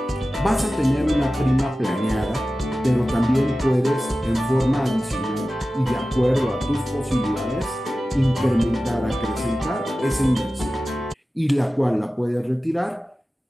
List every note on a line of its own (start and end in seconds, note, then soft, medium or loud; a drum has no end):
0.00 0.33 B3 medium
0.00 0.13 D4 soft
0.00 0.11 G4 medium
0.00 0.31 B4 medium
0.00 0.33 D5 medium
0.09 0.33 G1 medium
0.09 0.21 G4 medium
0.09 kick medium
0.09 maracas medium
0.21 0.32 B4 medium
0.21 kick soft
0.21 maracas soft
0.33 0.59 G1 medium
0.33 1.06 C4 medium
0.33 1.05 C5 medium
0.33 0.57 D5 medium
0.33 1.06 E5 medium
0.33 cross-stick medium
0.33 closed hi-hat soft
0.33 low agogo medium
0.33 maracas medium
0.47 maracas soft
0.58 1.56 C2 loud
0.58 0.75 E3 medium
0.58 0.75 C4 medium
0.58 0.76 E4 medium
0.58 0.82 C5 medium
0.58 kick medium
0.58 maracas medium
0.63 0.76 G4 medium
0.72 cross-stick medium
0.72 low agogo medium
0.72 maracas soft
0.83 0.97 C4 medium
0.83 0.97 E4 medium
0.83 1.08 A4 medium
0.83 closed hi-hat medium
0.83 maracas medium
0.88 0.96 G4 medium
0.97 1.14 C4 soft
0.97 1.13 E4 soft
0.97 1.12 G4 soft
1.07 1.21 B4 medium
1.07 1.32 C5 medium
1.07 1.31 E5 medium
1.07 kick medium
1.07 maracas medium
1.13 1.34 C4 medium
1.21 1.46 G4 medium
1.21 cross-stick medium
1.21 low agogo medium
1.21 maracas soft
1.34 1.50 E3 medium
1.34 1.51 C4 medium
1.34 1.57 D5 medium
1.34 1.59 F#5 medium
1.34 closed hi-hat soft
1.34 maracas medium
1.38 1.60 D4 medium
1.38 1.51 E4 medium
1.38 1.52 G4 medium
1.47 1.58 F#4 medium
1.47 maracas soft
1.59 1.83 G4 medium
1.59 1.68 C5 medium
1.59 1.67 E5 loud
1.59 kick medium
1.59 cross-stick medium
1.59 low agogo medium
1.59 maracas medium
1.64 1.74 C4 medium
1.72 maracas soft
1.83 1.98 E3 soft
1.83 1.98 C4 soft
1.83 1.98 E4 medium
1.83 2.30 A4 medium
1.83 1.96 A4 medium
1.83 2.31 C5 medium
1.83 cross-stick medium
1.83 closed hi-hat soft
1.83 low agogo medium
1.83 maracas medium
1.88 2.33 G3 medium
1.88 1.97 G4 medium
1.97 2.14 C4 soft
1.97 2.13 E4 soft
1.97 2.13 G4 medium
1.97 2.09 B4 medium
1.97 maracas soft
2.09 2.33 C2 medium
2.09 2.22 G4 medium
2.09 kick medium
2.09 maracas medium
2.22 2.34 B4 medium
2.22 kick medium
2.22 maracas soft
2.34 2.59 C2 medium
2.34 3.07 A3 medium
2.34 3.06 A4 medium
2.34 2.59 C5 medium
2.34 3.06 D5 medium
2.34 cross-stick medium
2.34 closed hi-hat soft
2.34 low agogo medium
2.34 maracas medium
2.47 maracas soft
2.59 3.56 D2 medium
2.59 2.75 A3 medium
2.59 2.75 D4 medium
2.59 2.76 F#4 medium
2.59 2.83 A4 medium
2.59 kick medium
2.59 maracas medium
2.72 cross-stick medium
2.72 low agogo medium
2.72 maracas soft
2.84 2.97 A3 medium
2.84 2.98 D4 soft
2.84 3.08 F#4 medium
2.84 2.96 F#4 medium
2.84 closed hi-hat soft
2.84 maracas medium
2.97 3.14 D4 soft
2.97 3.12 F#4 medium
3.08 3.34 A3 medium
3.08 3.21 A4 medium
3.08 3.33 A4 medium
3.08 3.34 D5 medium
3.08 kick medium
3.08 maracas medium
3.22 3.46 G4 medium
3.22 cross-stick medium
3.22 low agogo medium
3.22 maracas soft
3.34 3.49 A3 medium
3.34 3.59 C4 medium
3.34 3.51 F#4 medium
3.34 3.58 C5 medium
3.34 3.60 E5 medium
3.34 muted nylon-string guitar stroke medium
3.34 closed hi-hat soft
3.34 maracas medium
3.48 3.60 F#4 medium
3.48 maracas soft
3.60 3.72 A3 medium
3.60 3.85 G4 medium
3.60 3.68 A4 medium
3.60 3.68 D5 medium
3.60 kick medium
3.60 cross-stick medium
3.60 low agogo medium
3.60 maracas medium
3.73 maracas soft
3.84 3.97 A3 medium
3.84 4.32 A3 medium
3.84 3.98 D4 medium
3.84 3.96 F#4 medium
3.84 4.32 A4 medium
3.84 3.97 A4 medium
3.84 4.37 C5 medium
3.84 cross-stick medium
3.84 closed hi-hat soft
3.84 low agogo medium
3.84 maracas medium
3.97 4.14 D4 soft
3.97 4.12 F#4 medium
3.97 4.10 B4 medium
3.97 maracas soft
4.09 4.34 D2 medium
4.09 4.22 A4 medium
4.09 kick medium
4.09 maracas medium
4.23 4.35 C5 medium
4.23 kick medium
4.23 maracas soft
4.34 4.58 A#1 medium
4.34 5.06 A3 medium
4.34 5.08 A4 medium
4.34 4.60 D5 medium
4.34 5.08 D5 medium
4.34 cross-stick medium
4.34 closed hi-hat soft
4.34 low agogo medium
4.34 maracas medium
4.48 maracas soft
4.60 5.56 A1 medium
4.60 4.76 E3 medium
4.60 4.76 C4 medium
4.60 4.77 G4 medium
4.60 4.84 C5 medium
4.60 muted nylon-string guitar stroke medium
4.60 kick medium
4.60 maracas medium
4.73 cross-stick medium
4.73 low agogo medium
4.73 maracas soft
4.85 4.98 E3 soft
4.85 4.99 A3 medium
4.85 4.99 C4 medium
4.85 4.99 G4 medium
4.85 5.10 A4 medium
4.85 closed hi-hat medium
4.85 maracas medium
4.98 muted nylon-string guitar stroke soft
4.98 maracas soft
5.10 5.46 A3 medium
5.10 5.47 A4 medium
5.10 5.23 C5 medium
5.10 5.49 D5 medium
5.10 kick medium
5.10 maracas medium
5.23 5.47 A4 medium
5.23 cross-stick medium
5.23 low agogo medium
5.23 maracas soft
5.35 5.50 E3 soft
5.35 5.51 A3 medium
5.35 5.51 C4 medium
5.35 5.52 G4 medium
5.35 closed hi-hat soft
5.35 maracas medium
5.48 5.83 A3 medium
5.48 5.60 G4 medium
5.48 5.83 A4 medium
5.48 5.84 C5 medium
5.48 maracas soft
5.61 5.84 A4 medium
5.61 kick medium
5.61 cross-stick medium
5.61 low agogo medium
5.61 maracas loud
5.74 maracas soft
5.85 6.08 B1 medium
5.85 5.98 E3 soft
5.85 5.99 A3 medium
5.85 6.34 A3 medium
5.85 5.98 C4 soft
5.85 5.96 G4 medium
5.85 6.33 A4 medium
5.85 5.98 B4 medium
5.85 6.38 C5 medium
5.85 cross-stick medium
5.85 closed hi-hat soft
5.85 low agogo medium
5.97 6.14 A3 soft
5.97 6.13 C4 soft
5.97 6.13 G4 soft
5.97 6.10 C5 medium
5.97 maracas soft
6.11 6.34 A1 medium
6.11 6.23 A4 medium
6.11 kick medium
6.11 maracas medium
6.23 6.34 C5 medium
6.23 maracas soft
6.35 6.59 G1 medium
6.35 7.08 B3 medium
6.35 6.59 D5 medium
6.35 cross-stick medium
6.35 closed hi-hat soft
6.35 low agogo medium
6.35 maracas medium
6.39 7.08 B4 medium
6.39 7.10 D5 medium
6.49 maracas soft
6.60 7.57 G1 medium
6.60 6.75 B3 medium
6.60 6.76 D4 medium
6.60 6.84 B4 medium
6.60 muted nylon-string guitar stroke medium
6.60 kick medium
6.60 maracas medium
6.74 cross-stick medium
6.74 low agogo medium
6.74 maracas soft
6.86 6.98 D4 soft
6.86 7.10 G4 medium
6.86 6.96 G4 medium
6.86 closed hi-hat soft
6.86 maracas medium
6.97 7.14 D4 soft
6.97 7.13 G4 soft
7.11 7.36 B3 medium
7.11 7.23 B4 medium
7.11 7.34 B4 medium
7.11 7.36 D5 medium
7.11 kick medium
7.11 maracas medium
7.23 7.47 G4 medium
7.23 cross-stick medium
7.23 low agogo medium
7.23 maracas soft
7.34 7.50 B3 medium
7.34 7.60 C4 medium
7.34 7.51 D4 medium
7.34 7.52 G4 medium
7.34 7.58 C5 medium
7.34 7.62 E5 medium
7.34 closed hi-hat soft
7.34 maracas medium
7.49 7.60 F#4 medium
7.49 maracas soft
7.61 7.86 B3 medium
7.61 7.85 G4 medium
7.61 7.84 B4 medium
7.61 7.85 D5 medium
7.61 kick medium
7.61 cross-stick medium
7.61 low agogo medium
7.61 maracas loud
7.74 maracas soft
7.85 8.34 G3 medium
7.85 7.98 B3 medium
7.85 7.99 D4 medium
7.85 8.33 G4 medium
7.85 7.97 G4 medium
7.85 7.97 A4 medium
7.85 8.39 B4 medium
7.85 cross-stick medium
7.85 closed hi-hat soft
7.85 low agogo medium
7.85 maracas medium
7.98 8.15 D4 soft
7.98 8.13 G4 medium
7.98 8.10 B4 medium
8.11 8.35 G1 medium
8.11 8.23 G4 medium
8.11 kick medium
8.11 maracas medium
8.22 8.35 B4 medium
8.22 kick soft
8.22 maracas soft
8.35 8.60 G1 medium
8.35 9.07 G4 medium
8.35 8.59 D5 medium
8.35 9.11 D5 medium
8.35 cross-stick medium
8.35 closed hi-hat soft
8.35 low agogo medium
8.35 maracas medium
8.41 9.10 G3 medium
8.49 maracas soft
8.59 9.57 C2 medium
8.59 8.77 E3 medium
8.59 8.77 C4 medium
8.59 8.77 E4 medium
8.59 8.84 C5 medium
8.59 kick medium
8.59 maracas medium
8.64 8.78 G4 medium
8.74 cross-stick medium
8.74 low agogo medium
8.74 maracas soft
8.85 8.99 E3 soft
8.85 8.99 C4 medium
8.85 9.00 E4 medium
8.85 9.09 A4 medium
8.85 closed hi-hat medium
8.85 maracas medium
8.89 8.98 G4 medium
8.99 9.16 C4 soft
8.99 9.15 E4 medium
8.99 9.14 G4 soft
9.10 9.34 G4 medium
9.10 9.23 B4 medium
9.10 9.36 D5 medium
9.10 kick medium
9.10 maracas medium
9.15 9.36 G3 medium
9.23 9.47 G4 medium
9.23 cross-stick medium
9.23 low agogo medium
9.23 maracas soft
9.34 9.51 E3 medium
9.34 9.52 C4 medium
9.34 9.58 C5 medium
9.34 9.62 E5 medium
9.34 closed hi-hat soft
9.34 maracas medium
9.38 9.62 C4 medium
9.38 9.52 E4 medium
9.38 9.53 G4 medium
9.48 9.60 F#4 medium
9.48 maracas soft
9.60 9.95 G4 medium
9.60 9.84 G4 medium
9.60 9.97 D5 medium
9.60 kick medium
9.60 cross-stick medium
9.60 low agogo medium
9.60 maracas loud
9.66 9.99 G3 medium
9.75 maracas soft
9.85 9.99 E3 medium
9.85 10.00 C4 medium
9.85 9.99 E4 medium
9.85 9.98 A4 medium
9.85 cross-stick medium
9.85 closed hi-hat soft
9.85 low agogo medium
9.85 maracas medium
9.98 10.15 C4 soft
9.98 10.14 E4 soft
9.98 10.14 G4 medium
9.98 10.34 A4 soft
9.98 10.11 B4 medium
9.98 maracas soft
10.02 10.36 A3 medium
10.02 10.36 C5 medium
10.11 10.35 C2 medium
10.11 10.23 G4 medium
10.11 kick medium
10.11 maracas medium
10.24 10.35 B4 medium
10.24 kick soft
10.24 maracas soft
10.35 10.60 C2 medium
10.35 10.60 C5 medium
10.35 cross-stick medium
10.35 closed hi-hat soft
10.35 low agogo medium
10.35 maracas medium
10.48 maracas soft
10.59 11.14 D2 loud
10.59 10.85 F#3 medium
10.59 10.76 A3 medium
10.59 10.77 D4 medium
10.59 10.84 F#4 medium
10.59 10.77 F#4 medium
10.59 10.85 A4 medium
10.59 kick medium
10.59 maracas medium
10.74 cross-stick medium
10.74 low agogo medium
10.74 maracas soft
10.85 10.98 A3 medium
10.85 11.14 A3 medium
10.85 10.99 D4 medium
10.85 11.10 F#4 medium
10.85 10.96 F#4 medium
10.85 11.14 A4 medium
10.85 11.14 C5 medium
10.85 closed hi-hat soft
10.85 maracas medium
10.98 11.13 F#4 soft
10.98 muted nylon-string guitar stroke soft
11.11 maracas medium